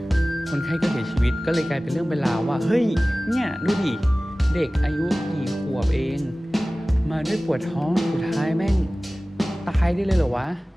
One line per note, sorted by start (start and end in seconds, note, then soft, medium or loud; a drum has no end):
0.00 0.12 G2 loud
0.00 0.11 D3 medium
0.00 0.11 G3 medium
0.10 1.52 E3 medium
0.10 0.44 G6 loud
0.10 kick loud
0.10 closed hi-hat medium
0.46 1.14 F6 medium
0.46 closed hi-hat soft
0.46 shaker medium
0.82 2.59 A3 medium
0.82 cross-stick medium
0.82 snare loud
0.82 closed hi-hat medium
1.17 1.72 F6 medium
1.17 kick loud
1.17 shaker medium
1.53 2.25 E3 medium
1.53 closed hi-hat medium
1.90 2.97 F3 medium
1.90 shaker soft
2.25 2.97 E3 loud
2.25 cross-stick loud
2.25 snare loud
2.25 closed hi-hat medium
2.60 2.96 A3 medium
2.60 shaker soft
2.96 4.40 G2 medium
2.96 3.28 G6 loud
2.96 kick loud
2.96 closed hi-hat medium
3.30 3.99 F6 medium
3.30 shaker medium
3.68 5.45 G3 medium
3.68 cross-stick medium
3.68 snare loud
3.68 closed hi-hat medium
4.03 4.36 D6 medium
4.03 kick loud
4.03 shaker medium
4.38 5.10 G2 medium
4.38 4.71 F6 medium
4.38 kick medium
4.38 closed hi-hat medium
4.75 5.82 D3 medium
4.75 5.28 G6 medium
4.75 kick medium
4.75 shaker soft
5.11 5.82 G2 loud
5.11 cross-stick loud
5.11 snare loud
5.11 closed hi-hat medium
5.46 5.82 G3 medium
5.46 closed hi-hat medium
5.46 shaker soft
5.82 7.23 E3 medium
5.82 kick loud
5.82 closed hi-hat medium
6.18 shaker medium
6.54 8.31 A3 medium
6.54 cross-stick medium
6.54 snare loud
6.54 closed hi-hat medium
6.89 kick medium
6.89 shaker medium
7.24 7.94 E3 medium
7.24 closed hi-hat medium
7.61 8.68 F3 medium
7.61 shaker soft
7.95 8.68 E3 loud
7.95 cross-stick medium
7.95 snare loud
7.95 closed hi-hat medium
8.32 8.68 A3 medium
8.32 closed hi-hat soft
8.32 shaker medium
8.68 10.11 G2 medium
8.68 kick loud
8.68 closed hi-hat medium
9.03 closed hi-hat medium
9.03 shaker medium
9.39 10.11 G3 medium
9.39 cross-stick medium
9.39 snare loud
9.39 closed hi-hat medium
9.75 kick loud
9.75 shaker medium
10.09 10.44 A2 medium
10.09 kick medium
10.09 closed hi-hat medium